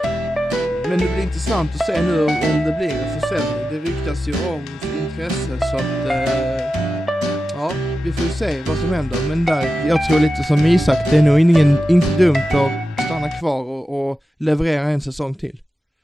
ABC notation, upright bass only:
X:1
M:4/4
L:1/8
Q:"Swing" 1/4=125
K:G
V:1 name="Upright bass" clef=bass
E,,,4 C,,4 | D,,4 A,,,4 | C,,2 E,,2 D,,2 C,,2 | B,,,4 G,,4 |
C,,4 G,,,4 | D,,4 A,,,4 | G,,,2 G,,,2 A,,,2 B,,,2 |]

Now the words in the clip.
men det blir intressant att se nu om, om det blir en försäljning. Det ryktas ju om intresse så att eh, ja, vi får ju se vad som händer. Men där, jag tror lite som Isak, det är nog ingen, inte dumt att stanna kvar och, och leverera en säsong till.